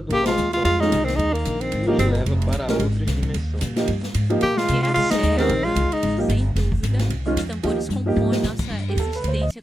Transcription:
0.10 upright bass A#1, trombone A#3, tenor saxophone G4, ride
0.25 trombone G#3, tenor saxophone F4, snare, ride
0.37 upright bass D#2, hi-hat pedal
0.51 trombone G#3, tenor saxophone F4, ride
0.61 upright bass F2, trombone G#3, tenor saxophone F4, ride
0.77 upright piano D#3 G#3, trombone G#3, tenor saxophone D#4
0.81 upright piano C#4 F4, snare
0.92 upright bass C2, hi-hat pedal, ride
1.03 trombone D#3, tenor saxophone C4
1.08 snare, ride
1.15 upright bass D#2, trombone G#3, tenor saxophone D#4, ride
1.31 trombone D#3, tenor saxophone A#3
1.35 ride
1.45 upright bass A#1, hi-hat pedal, ride
1.59 trombone D#3, tenor saxophone C4, ride
1.72 upright bass G#1, ride
1.86 trombone C#3, upright piano F3 A#3 D#4 G4, tenor saxophone A#3
1.98 upright bass G1, trombone D#3, tenor saxophone C4, hi-hat pedal, ride
2.15 ride
2.26 upright bass F1, ride
2.42 ride
2.52 upright bass A#1, hi-hat pedal, ride
2.68 upright piano G#3 C#4 G4 A#4, snare, ride
2.79 upright bass G#1, ride
3.07 upright bass C2, snare, hi-hat pedal, ride
3.23 kick, ride
3.34 upright bass D#2, ride
3.61 upright bass A#2, hi-hat pedal, ride
3.76 upright piano F3 A#3 D#4 G4, snare, ride
3.88 upright bass G2, ride
4.03 snare
4.14 upright bass G#2, hi-hat pedal, ride
4.30 upright piano F3 A#3 D#4 G4, ride
4.41 upright bass A#2, trombone A#3, tenor saxophone G4, ride
4.56 trombone G#3, tenor saxophone F4, snare
4.68 upright bass C3, hi-hat pedal, ride
4.83 trombone G#3, tenor saxophone F4, ride
4.94 upright bass C2, trombone G#3, tenor saxophone F4, ride
5.10 trombone G#3, tenor saxophone D#4, muted upright bass stroke, snare, ride
5.22 upright bass D#2, hi-hat pedal
5.37 trombone D#3, upright piano G#3 C#4 G4 A#4, tenor saxophone C4, snare, ride
5.49 upright bass A#1, ride
5.64 trombone G#3, tenor saxophone F4
5.76 upright bass C2, hi-hat pedal, ride
5.91 trombone G#3, tenor saxophone D#4, muted upright bass stroke, ride
6.03 upright bass G#1, ride
6.18 upright piano F3 A#3 D#4 G4
6.29 upright bass G1, hi-hat pedal, ride
6.56 upright bass F1, snare, ride
6.72 kick
6.83 upright bass G#1, hi-hat pedal, ride
6.99 snare, ride
7.09 upright bass C2, ride
7.26 upright piano D#3 G#3 C#4 F4
7.35 upright bass F2, hi-hat pedal, ride
7.52 ride
7.63 upright bass D#2, upright piano F3 A#3 D#4 G4, ride
7.89 upright bass G2, hi-hat pedal, high tom
8.06 upright piano F3 A#3 D#4 G4
8.16 upright bass G#2, high tom
8.32 snare
8.43 upright bass A#2, snare, hi-hat pedal
8.59 kick, crash
8.70 upright bass G2
8.89 upright piano G4
8.96 upright bass D#2, upright piano A4, hi-hat pedal, ride
9.13 upright piano B4, ride
9.24 upright bass D2, upright piano C5, ride
9.41 upright piano D#5

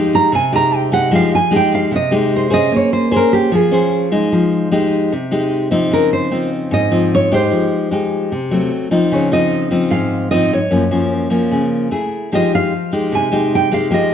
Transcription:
Already playing: nylon-string guitar F3 G#3 D#4 G4
0.12 nylon-string guitar A#5, shaker
0.32 nylon-string guitar C3 G#5, shaker
0.52 nylon-string guitar G#3 D#4 G4 A#5, shaker
0.72 nylon-string guitar G5, shaker
0.91 nylon-string guitar G#3 D#4 G4 F#5, shaker
1.11 nylon-string guitar F3 G#3 D#4 G4, shaker
1.15 nylon-string guitar F5
1.31 nylon-string guitar G#5, shaker
1.51 nylon-string guitar G#3 D#4 G4, shaker
1.56 nylon-string guitar G5
1.72 nylon-string guitar F5, shaker
1.91 nylon-string guitar C3, shaker
1.96 nylon-string guitar D#5
2.11 nylon-string guitar G#3 D#4 G4, shaker
2.36 nylon-string guitar C5
2.50 nylon-string guitar C#4 G#4 C5 D#5, shaker
2.71 nylon-string guitar A#3, shaker
2.76 nylon-string guitar C#5
2.92 nylon-string guitar C5, shaker
3.11 nylon-string guitar C#4 G#4 C5, shaker
3.16 nylon-string guitar A#4
3.31 nylon-string guitar G4, shaker
3.52 nylon-string guitar F3 G#4, shaker
3.71 nylon-string guitar C#4 G#4 C5, shaker
3.92 shaker
4.12 nylon-string guitar G#3 D#4, shaker
4.32 nylon-string guitar F3, shaker
4.52 shaker
4.71 nylon-string guitar G#3 D#4 G4
4.92 shaker
5.11 nylon-string guitar C3, shaker
5.31 nylon-string guitar G#3 D#4 G4, shaker
5.51 shaker
5.71 nylon-string guitar F3 C4 D#4, shaker
5.91 nylon-string guitar C#3 A#4
6.13 nylon-string guitar C5
6.31 nylon-string guitar F3 C4 D#4
6.71 nylon-string guitar G#2 D#5
6.91 nylon-string guitar F3 C4 D#4
7.15 nylon-string guitar C#5
7.31 nylon-string guitar G#3 D#4 G4 C5
7.51 nylon-string guitar F3
7.91 nylon-string guitar G#3 D#4 G4
8.32 nylon-string guitar C3
8.51 nylon-string guitar F#3 A3 C4
8.91 nylon-string guitar F3 C4 D#4
9.12 nylon-string guitar C#3 C#5
9.31 nylon-string guitar F3 C4 D#4 D#5
9.71 nylon-string guitar F3 C4 D#4
9.91 nylon-string guitar G#2 F5
10.31 nylon-string guitar F3 C4 D#4 D#5
10.53 nylon-string guitar C#5
10.71 nylon-string guitar F#2 F3 A#3 C#4
10.91 nylon-string guitar F3 A#3 C#4
11.30 nylon-string guitar F3 A#3 C#4
11.51 nylon-string guitar C#3
11.91 nylon-string guitar A3 E4 G#4
12.32 nylon-string guitar F3 G#3 D#4 G4 D#5, shaker
12.52 nylon-string guitar F5, shaker
12.91 nylon-string guitar G#3 D#4 G4, shaker
13.12 nylon-string guitar C3 G#5, shaker
13.32 nylon-string guitar G#3 D#4 G4, shaker
13.55 nylon-string guitar G5
13.71 nylon-string guitar G#3 D#4 G4 F5, shaker
13.91 nylon-string guitar F3 G#3 D#4 G4 D#5, shaker

